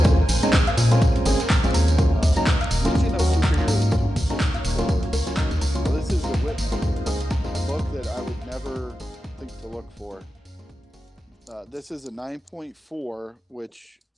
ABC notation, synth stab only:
X:1
M:4/4
L:1/16
Q:"Swing 16ths" 1/4=124
K:Db
V:1 name="Synth stab"
[A,CDF] z2 [A,CDE] z3 [A,CDF]3 [A,CDA] z2 [A,CDF]3 | [G,B,DF] z2 [G,B,DE] z3 [G,B,DF]3 [G,B,DG] z2 [G,B,DF]3 | [G,B,DF] z2 [G,B,DE] z3 [G,B,DF]3 z [G,B,DF] [G,B,DE] z2 [G,B,DF] | [A,CEF] z2 [A,CEF] z3 [A,CEF]3 [A,CEA] z2 [A,CEF]3 |
[A,CEF] z2 [A,CEF] z3 [A,CEF]3 [A,CEA] z2 [A,CEF]3 | [A,B,DF] z2 [A,B,DE] z3 [A,B,DF]3 [A,B,DG] z2 [A,B,DF]3 | [A,B,DF] z2 [A,B,DE] z3 [A,B,DF]3 z [A,B,DF] [A,B,DE] z2 [A,B,DF] |]